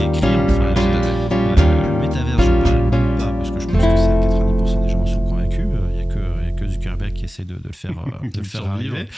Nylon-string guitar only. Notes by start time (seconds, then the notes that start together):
Already playing: D#3 G3 C#4 F4
0.23 G3 C#4 F4
0.48 A#2
0.76 G3 C#4 F4
1.31 G3 C#4 F4
1.58 D#3 G3 C#4 F4
2.38 G3 C#4 F4
2.66 A#2
2.92 G3 C#4 F4
3.69 F3
3.74 A3
3.79 C4
3.83 E4